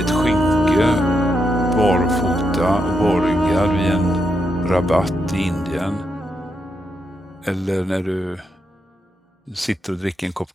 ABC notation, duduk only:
X:1
M:4/4
L:1/16
Q:1/4=46
K:Ebm
V:1 name="Duduk"
E3 D C3 D E6- E z | D3 C D3 C B,6 z2 |]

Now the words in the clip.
ett skynke barfota och borgad vid en rabatt i Indien. Eller när du sitter och dricker en kopp